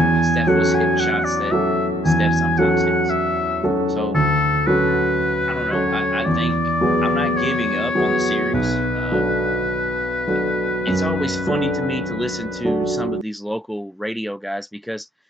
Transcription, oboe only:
Already playing: G#5
0.48 F#5
0.74 G#5
1.00 F#5
1.24 D5
1.51 E5
2.05 G#5
2.58 F#5
3.10 E5
4.15 A4
4.66 B4
5.72 C#5
6.25 D5
7.37 C#5
8.54 B4

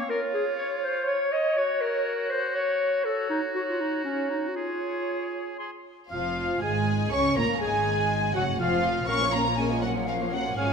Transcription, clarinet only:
0.10 A#4
0.34 G#4
0.58 C#5
0.83 C5
1.08 C#5
1.32 D#5
1.57 C#5
1.81 A#4
2.30 C5
2.55 C#5
3.05 A4
3.30 D#4
3.55 F#4
3.69 F4
3.80 D#4
4.04 C#4
4.30 D#4
4.48 F#4
4.55 F4
6.11 F4
6.62 G#4
7.12 C#5
7.37 A#4
7.61 G#4
8.34 F#4
8.60 F4
9.08 A#4
10.58 C#5

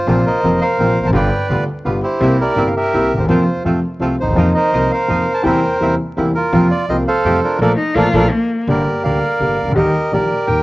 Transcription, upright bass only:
0.07 A#1
0.43 F1
0.78 A#1
1.00 E1 F1
1.08 F#1
1.13 G1
1.49 D2
1.86 G1
2.21 C2
2.56 G1
2.93 C2
3.16 D2 D#2
3.24 E2
3.29 F2
3.64 F2
4.00 C2
4.23 D2
4.28 D#2
4.32 E2
4.36 F2
4.72 C2
5.09 F2
5.44 E2
5.81 E2
6.17 E2
6.53 F2
6.89 C2
7.24 F2
7.59 A#1
7.95 A#1
8.13 A#1
8.67 G1
9.04 D2
9.40 G1
9.62 C2
9.67 C#2 D2
9.76 D#2
10.12 A#1
10.47 D#2

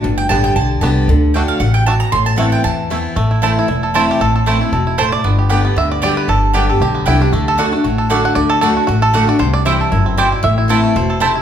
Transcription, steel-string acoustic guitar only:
0.04 G2
0.29 D3 G3 B3 G4
0.57 D3
0.81 D3 G3 B3 G4
1.09 D3
1.35 D3 A3 D4 F#4
1.61 C3
1.87 B2
2.12 A2
2.36 E3 B3 C4 E4
2.64 E3
2.90 E3 B3 C4 E4
3.17 A2
3.42 E3 A3 C4 E4
3.68 E2
3.95 E3 A3 C4 E4
4.21 A2
4.46 E3 A3 C4 E4
4.61 C4 E4
4.73 B2
4.99 A2
5.24 G2
5.50 D3 G3 B3 G4
5.76 D3
6.02 D3 G3 B3 G4
6.29 G2
6.55 D3 G3 B3 G4
6.70 B3 G4
6.82 D3
7.07 D3 G3 B3 G4
7.21 B3 G4
7.33 D3
7.58 D3 A3 D4 F#4
7.72 D4 F#4
7.84 A2
8.10 D3 A3 D4 F#4
8.36 D3
8.61 D3 A3 D4 F#4
8.88 A2
9.13 D3 A3 D4 F#4
9.27 D4 F#4
9.39 C3
9.65 E3 G3 C4 E4
9.92 F#2
10.17 B2
10.43 A2
10.68 E3 A3 C4 E4
10.96 B2
11.20 C3

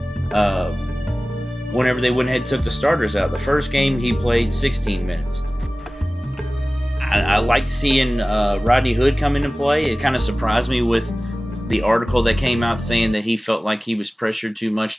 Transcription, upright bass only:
Already playing: F1
0.16 F1
0.32 F1
1.07 A#1
2.59 D2
3.19 F1
4.11 F1
6.01 F2
6.23 C2
6.38 C2
7.15 F1
8.66 G#1
9.42 D#2
9.80 F1
10.18 A#1
12.08 F1
12.31 F1
12.46 F1

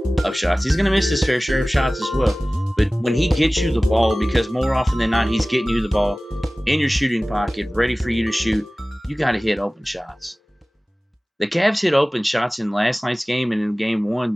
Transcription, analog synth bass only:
0.05 C2
0.44 C2
0.70 A1
0.96 C2
1.48 F1
1.74 G1
2.13 G1
2.40 G1
2.52 G2
2.79 G2
2.91 A#2
3.17 A#1
3.43 A1
3.56 A#1
3.70 C2
3.83 D2
4.22 C2
4.61 C2
4.87 A1
5.13 C2
5.66 F1
5.91 G1
6.31 G1
6.57 G1
6.70 G2
7.21 G1
7.61 A#1
7.74 A#1
7.87 C2
8.00 D2
8.40 C2
8.79 C2
9.05 A1
9.31 C2
9.83 F1
10.09 G1
10.48 G1
10.74 G1
10.87 G2
11.39 G1
11.79 F1
11.92 G1
12.05 F1

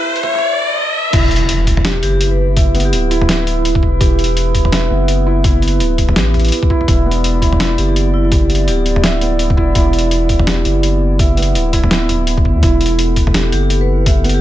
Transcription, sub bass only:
1.13 E1
2.02 F#1
2.92 D1
3.83 E1
4.01 E1
4.90 F#1
5.80 D1
6.16 A1
6.88 E1
7.78 F#1
8.68 D1
9.57 E1
9.76 E1
10.65 F#1
11.55 D1
12.45 G1
12.55 E2
12.63 E1
13.52 F#1

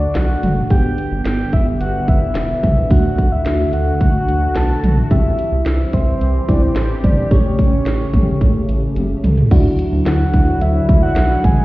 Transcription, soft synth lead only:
Already playing: D5
0.16 F#5
0.71 G5
1.26 G5
1.53 E5
1.80 F#5
2.08 E5
2.91 F#5
3.32 E5
3.73 F#5
4.01 F#5
4.56 A5
5.11 E5
5.66 E5
5.93 C5
6.49 D5
6.62 C5
7.04 D5
7.31 C#5
10.06 F#5
10.62 E5
11.03 F#5
11.44 G#5

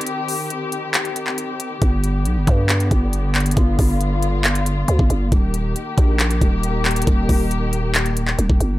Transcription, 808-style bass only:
1.82 G1
2.26 B1
2.36 G1
2.47 G2
2.91 G1
3.57 G1
3.79 G1
4.88 D2
4.99 G1
5.10 G1
5.32 D#1
5.98 A#1
6.41 D#1
7.07 D#1
7.29 D#1
8.39 D#1
8.50 D#1
8.60 G1

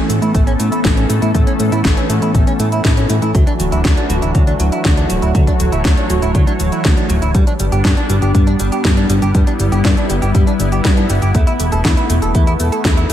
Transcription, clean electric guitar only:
0.09 A3
0.22 E4
0.34 A3
0.47 C#4
0.59 A3
0.72 E4
0.84 A3
0.97 C#4
1.09 A3
1.22 E4
1.35 A3
1.47 C#4
1.60 A3
1.72 E4
1.85 A3
1.97 C#4
2.10 A3
2.22 E4
2.35 A3
2.47 C#4
2.60 A3
2.72 E4
2.85 A3
2.97 C#4
3.10 A3
3.22 E4
3.35 F#3
3.47 D4
3.60 F#3
3.72 E4
3.85 F#3
3.97 D4
4.10 F#3
4.22 E4
4.35 F#3
4.47 D4
4.60 F#3
4.72 E4
4.85 F#3
4.98 D4
5.10 F#3
5.22 E4
5.35 F#3
5.47 D4
5.60 F#3
5.72 E4
5.85 F#3
5.97 D4
6.10 F#3
6.22 E4
6.35 F#3
6.47 D4
6.60 F#3
6.72 E4
6.85 F#3
6.97 D4
7.10 F#3
7.22 E4
7.35 G3
7.47 D4
7.60 G3
7.72 G4
7.85 G3
7.97 D4
8.10 G3
8.22 G4
8.35 G3
8.47 D4
8.60 G3
8.72 G4
8.85 G3
8.97 D4
9.10 G3
9.22 G4
9.35 G3
9.47 D4
9.60 G3
9.72 G4
9.85 G3
9.97 D4
10.10 G3
10.22 G4
10.35 G3
10.47 D4
10.60 G3
10.72 G4
10.85 G3
10.97 D4
11.10 G3
11.22 G4
11.35 A3
11.47 E4
11.60 A3
11.72 A4
11.85 A3
11.97 E4
12.10 A3
12.22 A4
12.35 A3
12.47 E4
12.60 A3
12.72 A4
12.85 A3
12.97 E4

